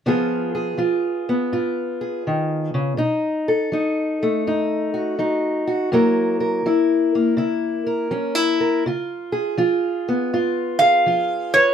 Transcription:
0.06 C#3 F3 B3 F4 G#4
0.55 G#4
0.78 F3 F4
1.29 B3
1.52 G#2 F4
2.01 G#4
2.27 D#3
2.74 C#3
2.97 B2 D#4
3.48 A4
3.72 F#3 D#4
4.23 A3
4.47 F#2 D#4
4.94 F#4
5.19 F#3 D#4
5.67 F#4
5.92 F#2 F#3 A#3 E4 A#4
6.40 A#4
6.66 F#3 E4
7.15 A#3
7.37 C#3 E4
7.87 A#4
8.11 F#3 C#4
8.35 E4
8.61 A#4
8.86 C#3 F4
9.32 G#4
9.58 F3 F4
10.09 B3
10.33 G#2 F4
10.79 G#4 F5
11.06 F3 F4
11.54 B4 C#5

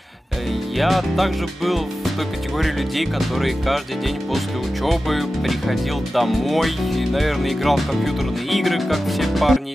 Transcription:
0.32 C2, kick, hi-hat pedal, ride
0.46 G3 C4 D4 E4 A4, ride
0.61 hi-hat pedal
0.75 A1, ride
0.90 snare, hi-hat pedal, ride
1.03 E2 G3 C4 D4 E4 G4, ride
1.19 C2, hi-hat pedal
1.33 ride
1.47 hi-hat pedal, ride
1.62 G3 C4 D4 E4 A4, ride
1.76 kick, hi-hat pedal
1.91 ride
2.05 G2, snare, hi-hat pedal, ride
2.19 G3 C4 D4 E4 A4, snare, ride
2.33 C2, hi-hat pedal
2.49 ride
2.62 C2, kick, hi-hat pedal, ride
2.76 G3 C4 D4 E4 A4, ride
2.91 hi-hat pedal
3.05 A1, ride
3.20 snare, hi-hat pedal, ride
3.33 E2 G3 C4 D4 E4 A4, ride
3.47 C2, hi-hat pedal
3.63 kick, ride
3.77 hi-hat pedal, ride
3.91 G3 C4 D4 E4 A4, ride
4.06 kick, hi-hat pedal
4.20 ride
4.33 G2, snare, hi-hat pedal, ride
4.48 G3 C4 D4 E4 A4, ride
4.63 C2, snare, hi-hat pedal
4.77 ride
4.91 B1, kick, hi-hat pedal, ride
5.05 F#3 B3 D4 E4 A4, ride
5.20 hi-hat pedal
5.34 D2, ride
5.48 snare, hi-hat pedal, ride
5.63 A2 F#3 B3 D4 E4 B4, ride
5.77 B1, hi-hat pedal
5.91 ride
6.06 hi-hat pedal, ride
6.20 F#3 B3 D4 E4 A4, ride
6.34 kick, hi-hat pedal
6.49 ride
6.62 B1, snare, hi-hat pedal, ride
6.77 F#3 B3 D4 E4 F#4, snare, ride
6.91 B1, snare, hi-hat pedal
7.06 ride
7.20 B1, kick, hi-hat pedal, ride
7.34 F#3 B3 D4 E4 F#4, ride
7.49 hi-hat pedal
7.63 D2, ride
7.77 snare, hi-hat pedal, ride
7.92 A2 F#3 B3 D4 E4 A4, ride
8.06 B1, hi-hat pedal
8.21 kick, ride
8.35 snare, hi-hat pedal
8.48 F#3 B3 D4 E4 F#4, snare
8.64 F#5, snare, hi-hat pedal
8.78 E5, snare
8.92 G2 D5, snare, hi-hat pedal
9.05 F#3 B3 D4 E4 A4, snare
9.19 C2 G3 C4 D4 E4 B4, snare, hi-hat pedal
9.35 snare
9.49 C2 C4, kick, crash

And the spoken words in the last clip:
Э, я также был в той категории людей, которые каждый день после учебы приходил домой и, наверное, играл в компьютерные игры, как все парни